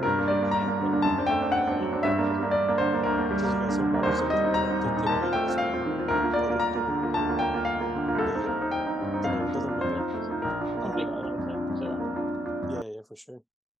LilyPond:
\new Staff \with { instrumentName = "Grand piano" } { \time 4/4 \key g \dorian \tempo 4 = 116 << { bes'8 d''8 bes''4 a''8 g''8 fis''4 | e''4 d''8 c''8 bes'4. r8 | \key bes \major c''8 ees''8 bes''4 a''8 g''8 f''4 | bes'8 d''8 bes''4 a''8 g''8 f''4 |
a'8 bes'8 g''4 f''4 c''4 | bes'2. r4 | } \\ { g,16 <bes d'>16 g16 <bes d'>8 <bes d'>16 d16 <bes d'>16 fis,16 <c' d'>16 a16 <c' d'>8 <c' d'>16 fis16 <c' d'>16 | g,16 <bes d'>16 g16 <bes d'>8 <bes d'>16 d16 <bes d'>16 d,16 <bes d'>16 g16 <bes d'>8 <bes d'>16 d16 <bes d'>16 | ees,16 <c' ees'>16 g16 <c' ees'>8 <c' ees'>16 bes,16 <c' ees'>16 ees,16 <c' f'>16 a16 <c' f'>8 <c' f'>16 ees16 <c' f'>16 | d,16 <bes f'>16 bes16 <bes f'>8 <bes f'>16 d16 <bes f'>16 d,16 <bes f'>16 bes16 <bes f'>8 <bes f'>16 d16 <bes f'>16 |
c,16 <c' ees'>16 bes16 <c' ees'>8 <c' ees'>16 g,16 <c' ees'>16 f,16 <d' f'>16 bes16 <d' f'>16 f,16 <ees' f'>16 a16 <ees' f'>16 | bes,,16 <d' f'>16 bes16 <d' f'>8 <d' f'>16 f,16 <d' f'>16 f,16 <d' f'>16 bes16 <d' f'>8 <d' f'>16 f,16 <d' f'>16 | } >> }